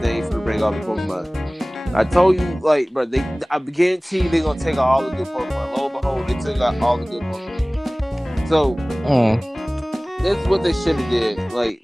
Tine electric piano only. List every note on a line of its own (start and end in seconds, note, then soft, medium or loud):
0.04 0.22 F3 medium
0.04 0.22 F#3 medium
0.04 0.22 A#3 medium
0.04 0.23 C#4 medium
0.30 0.96 F3 medium
0.30 0.97 F#3 medium
0.30 0.97 A#3 medium
0.30 0.97 C#4 medium
1.85 2.03 F3 loud
1.85 2.04 F#3 medium
1.85 2.04 A#3 medium
1.85 2.04 C4 loud
2.11 2.30 F3 loud
2.11 2.30 F#3 loud
2.11 2.31 A#3 loud
2.11 2.31 C#4 loud
2.37 2.56 F3 medium
2.37 2.56 F#3 loud
2.37 2.57 A#3 loud
2.37 2.57 C#4 medium
3.15 3.34 F3 medium
3.15 3.34 F#3 medium
3.15 3.35 A#3 loud
3.15 3.35 C#4 loud
4.19 4.37 F3 medium
4.19 4.38 F#3 medium
4.19 4.38 A#3 medium
4.19 4.38 C#4 medium
4.45 5.12 F3 medium
4.45 5.13 F#3 medium
4.45 5.13 A#3 medium
4.45 5.13 C#4 medium
6.28 6.46 F3 medium
6.28 6.46 F#3 medium
6.28 6.46 A#3 medium
6.28 6.47 C#4 medium
6.54 7.21 F3 medium
6.54 7.21 F#3 medium
6.54 7.21 A#3 medium
6.54 7.21 C#4 medium
8.36 8.54 F3 medium
8.36 8.54 F#3 medium
8.36 8.55 A#3 medium
8.36 8.55 D#4 loud
8.63 9.29 F3 medium
8.63 9.29 F#3 medium
8.63 9.30 A#3 medium
8.63 9.30 C#4 medium
10.44 10.62 F3 medium
10.44 10.62 F#3 medium
10.44 10.63 A#3 medium
10.44 10.63 C4 medium
10.70 11.37 F3 medium
10.70 11.37 F#3 medium
10.70 11.37 A#3 medium
10.70 11.38 C#4 medium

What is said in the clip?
they going to bring all the Pokemon. I told you, like, bro, they I guarantee they're gonna take out all the good Pokemon. Lo and behold, they took out all the good Pokemon. So mm. that's what they should have did. Like,